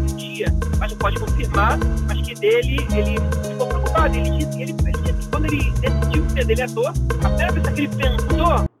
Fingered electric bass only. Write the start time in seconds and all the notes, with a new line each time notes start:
0.47 D#2
1.01 G#1
1.27 B1
1.54 C#2
1.81 C#2
2.63 B1
2.90 C#2
3.17 D#2
3.71 C2
3.98 C#2
4.79 D#2
5.33 G#1
5.60 B1
5.87 C#2
6.14 C#2
6.95 B1
7.22 C#2
7.49 D#2
8.03 C2
8.30 C#2